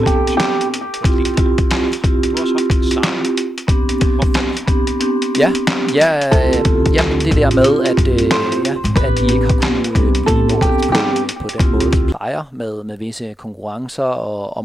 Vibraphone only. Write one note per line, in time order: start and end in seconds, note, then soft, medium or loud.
0.00 0.65 B3 loud
0.00 0.65 C4 medium
0.00 0.66 D4 medium
0.00 0.66 G4 loud
1.03 1.34 C4 loud
1.03 1.35 E4 medium
1.03 1.36 F4 medium
1.03 1.36 G4 loud
1.36 1.85 C4 medium
1.36 1.86 E4 medium
1.36 1.86 F4 medium
1.36 1.86 G4 loud
2.02 2.33 C4 medium
2.02 2.34 E4 medium
2.02 2.34 F4 medium
2.02 2.35 G4 medium
2.34 3.43 C4 medium
2.34 3.44 E4 medium
2.34 3.44 F4 medium
2.34 3.45 G4 loud
3.67 3.99 B3 medium
3.67 3.99 C4 medium
3.67 4.00 D4 medium
3.67 4.00 G4 loud
4.00 4.49 B3 medium
4.00 4.50 C4 medium
4.00 4.50 D4 medium
4.00 4.51 G4 loud
4.66 4.97 B3 medium
4.66 4.98 C4 medium
4.66 4.98 D4 medium
4.66 4.99 G4 loud
4.99 5.93 B3 loud
4.99 5.93 C4 medium
4.99 5.93 D4 medium
4.99 5.94 G4 loud
6.30 6.62 C4 loud
6.30 6.63 E4 medium
6.30 6.63 F4 medium
6.30 6.64 G4 loud
6.63 7.13 C4 loud
6.63 7.13 E4 medium
6.63 7.14 F4 medium
6.63 7.14 G4 loud
7.29 7.61 C4 medium
7.29 7.62 E4 medium
7.29 7.62 F4 medium
7.29 7.62 G4 medium
7.62 8.71 C4 loud
7.62 8.71 E4 medium
7.62 8.72 F4 medium
7.62 8.72 G4 loud
8.94 9.26 B3 medium
8.94 9.26 C4 medium
8.94 9.27 D4 medium
8.94 9.27 G4 loud
9.27 9.77 B3 medium
9.27 9.77 C4 medium
9.27 9.77 D4 medium
9.27 9.78 G4 loud
9.93 10.25 B3 medium
9.93 10.25 C4 medium
9.93 10.26 D4 medium
9.93 10.26 G4 loud
10.27 11.20 B3 medium
10.27 11.20 C4 medium
10.27 11.21 D4 medium
10.27 11.21 G4 loud
11.58 11.90 C4 loud
11.58 11.90 E4 medium
11.58 11.91 F4 medium
11.58 11.91 G4 loud
11.91 12.12 C4 medium
11.91 12.12 E4 medium
11.91 12.12 F4 medium
11.91 12.12 G4 loud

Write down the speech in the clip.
være endnu tættere på, på atleterne. Har du også haft den samme opfattelse? Ja, Ja, øh, jamen det der med, at, øh, ja, at de ikke har kunne øh, blive målt på, øh, på den måde, de plejer med, med visse konkurrencer, og, og